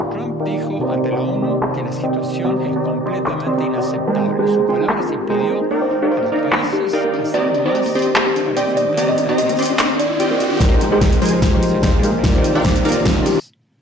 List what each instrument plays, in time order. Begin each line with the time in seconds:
Already playing: tine electric piano D#3 D#4 F4 G4 D5, ambient pad D#3 A#3 G5
0.20 closed hi-hat
0.40 supersaw synth D#4 A#4 D5 F5 G5, closed hi-hat
0.61 closed hi-hat
0.79 tine electric piano C3 C4 D#4 A#4 C5, ambient pad D#3 C4 A#4, supersaw synth C4 G4 D5 D#5 A#5, closed hi-hat
1.01 closed hi-hat
1.12 supersaw synth C4 G4 D5 D#5 A#5
1.22 closed hi-hat
1.33 closed hi-hat
1.42 supersaw synth C4 G4 D5 D#5 C6, closed hi-hat
1.46 closed hi-hat
1.49 closed hi-hat
1.63 clap, closed hi-hat
1.83 closed hi-hat
2.03 supersaw synth C4 G4 D5 D#5 G5, closed hi-hat
2.24 closed hi-hat
2.44 supersaw synth C4 G4 D5 D#5 A#5, closed hi-hat
2.65 closed hi-hat
2.76 supersaw synth C4 G4 D5 D#5 A#5
2.85 closed hi-hat
2.96 closed hi-hat
3.06 supersaw synth C4 G4 D5 D#5 C6, closed hi-hat
3.09 closed hi-hat
3.12 closed hi-hat
3.26 clap, closed hi-hat
3.46 supersaw synth C4 G4 D5 D#5 C6, closed hi-hat
3.58 supersaw synth C4 G4 D5 D#5 A#5
3.67 closed hi-hat
3.78 supersaw synth C4 G4 D5 D#5 A#5
3.87 closed hi-hat
4.07 supersaw synth G#3 G#4 C5 G5 A#5, ambient pad G#3 C4 G5, synth arpeggio sound A#3, kalimba A#4, closed hi-hat
4.19 synth arpeggio sound C4
4.28 synth arpeggio sound D#4, closed hi-hat
4.39 supersaw synth G#3 G#4 C5 G5 A#5, synth arpeggio sound G4, kalimba G#4
4.48 synth arpeggio sound G#4, closed hi-hat
4.60 synth arpeggio sound A#3, closed hi-hat
4.69 supersaw synth G#3 G#4 C5 G5 C6, synth arpeggio sound C4, kalimba F4, closed hi-hat
4.73 closed hi-hat
4.76 closed hi-hat
4.80 synth arpeggio sound D#4
4.89 synth arpeggio sound A#3, clap, closed hi-hat
5.00 synth arpeggio sound C4, kalimba F4
5.10 synth arpeggio sound D#4, closed hi-hat
5.21 synth arpeggio sound G4
5.30 supersaw synth G#3 G#4 C5 G5 A#5, synth arpeggio sound G#4, kalimba A#4, closed hi-hat
5.41 synth arpeggio sound A#3
5.50 synth arpeggio sound C4, kalimba A#4, closed hi-hat
5.61 synth arpeggio sound D#4
5.71 ambient pad D#3 G4 D5, synth arpeggio sound A#3, supersaw synth D#4 A#4 D5 F5 G5, closed hi-hat
5.82 synth arpeggio sound D4, kalimba C5
5.91 synth arpeggio sound D#4, closed hi-hat
6.02 supersaw synth D#4 A#4 D5 F5 G5, synth arpeggio sound G4
6.11 synth arpeggio sound A#4, kalimba C5, closed hi-hat
6.23 synth arpeggio sound A#3, closed hi-hat
6.32 synth arpeggio sound D4, supersaw synth D#4 A#4 D5 F5 A#5, closed hi-hat
6.36 closed hi-hat
6.39 closed hi-hat
6.43 synth arpeggio sound D#4
6.52 synth arpeggio sound A#3, clap, closed hi-hat
6.63 synth arpeggio sound D4
6.73 synth arpeggio sound D#4, kalimba G4, closed hi-hat
6.84 synth arpeggio sound G4
6.93 supersaw synth D#4 A#4 D5 F5 G5, synth arpeggio sound A#4, closed hi-hat
7.04 synth arpeggio sound A#3, kalimba A#4
7.14 synth arpeggio sound D4, closed hi-hat
7.25 synth arpeggio sound D#4
7.34 ambient pad D#3 C4 D#4, synth arpeggio sound A#3, supersaw synth C4 G4 D5 D#5 A#5, kalimba D5, closed hi-hat, riser
7.45 synth arpeggio sound C4
7.54 synth arpeggio sound D4, closed hi-hat
7.65 supersaw synth C4 G4 D5 D#5 A#5, synth arpeggio sound D#4, kalimba C5
7.75 synth arpeggio sound G4, closed hi-hat
7.86 synth arpeggio sound A#3, closed hi-hat
7.95 synth arpeggio sound C4, supersaw synth C4 G4 D5 D#5 C6, kalimba G4, closed hi-hat
7.99 closed hi-hat
8.02 closed hi-hat
8.06 synth arpeggio sound D4
8.16 synth arpeggio sound A#3, clap, closed hi-hat
8.27 synth arpeggio sound C4, kalimba G4
8.36 synth arpeggio sound D4, closed hi-hat
8.47 synth arpeggio sound D#4
8.57 supersaw synth C4 G4 D5 D#5 G5, synth arpeggio sound G4, kalimba D5, closed hi-hat
8.68 synth arpeggio sound A#3
8.77 synth arpeggio sound C4, kalimba D5, closed hi-hat
8.88 synth arpeggio sound D4
8.97 synth arpeggio sound A#3, supersaw synth C4 G4 D5 D#5 A#5, closed hi-hat
9.08 synth arpeggio sound C4, kalimba D#5
9.18 synth arpeggio sound D4, closed hi-hat
9.29 supersaw synth C4 G4 D5 D#5 A#5, synth arpeggio sound D#4
9.38 synth arpeggio sound G4, kalimba D#5, closed hi-hat
9.49 synth arpeggio sound A#3, closed hi-hat
9.59 synth arpeggio sound C4, supersaw synth C4 G4 D5 D#5 C6, closed hi-hat
9.63 closed hi-hat
9.66 closed hi-hat
9.70 synth arpeggio sound D4
9.79 synth arpeggio sound A#3, clap, closed hi-hat
9.90 synth arpeggio sound C4
9.99 synth arpeggio sound D4, kalimba D5, closed hi-hat
10.11 synth arpeggio sound D#4
10.20 supersaw synth C4 G4 D5 D#5 G5, synth arpeggio sound G4, closed hi-hat
10.31 synth arpeggio sound A#3, kalimba A#4
10.40 synth arpeggio sound C4, closed hi-hat
10.51 synth arpeggio sound D4
10.60 ambient pad C3 A#3 G#4 G5, tine electric piano G#3 D#4 G4 A#4 C5, supersaw synth G#3 G#4 A#4 C5 G5, kalimba A#3 A#4, kick, snare, closed hi-hat, riser
10.81 closed hi-hat
10.91 tine electric piano G#3 D#4 G4 A#4 C5, supersaw synth G#3 G#4 A#4 C5 G5, kalimba G#3 G#4
11.01 kick, snare, closed hi-hat
11.13 closed hi-hat
11.21 kalimba F3 F4, tine electric piano G#3 D#4 G4 A#4 C5, supersaw synth G#3 G#4 A#4 C5 G#5, closed hi-hat
11.26 closed hi-hat
11.29 closed hi-hat
11.42 kick, snare, closed hi-hat
11.52 kalimba F3 F4, tine electric piano G#3 D#4 G4 A#4 C5
11.63 closed hi-hat
11.82 tine electric piano G#3 D#4 G4 A#4 C5, supersaw synth G#3 G#4 A#4 C5 F5, kalimba A#3 A#4, kick, snare, closed hi-hat
12.02 tine electric piano G#3 D#4 G4 A#4 C5, kalimba A#3 A#4, closed hi-hat
12.23 tine electric piano D#3 D#4 F4 G4 D5, ambient pad D#3 D5, supersaw synth D#4 A#4 D5 F5 G5, kick, snare, closed hi-hat
12.35 kalimba C4 C5
12.44 closed hi-hat
12.54 tine electric piano D#3 D#4 F4 G4 D5, supersaw synth D#4 A#4 D5 F5 G5
12.65 kalimba C4 C5, kick, snare, closed hi-hat
12.76 closed hi-hat
12.84 tine electric piano D#3 D#4 F4 G4 D5, supersaw synth D#4 A#4 D5 F5 A#5, closed hi-hat
12.89 closed hi-hat
12.92 closed hi-hat
13.05 kick, snare, closed hi-hat
13.15 tine electric piano D#3 D#4 F4 G4 D5
13.26 kalimba G3 G4, closed hi-hat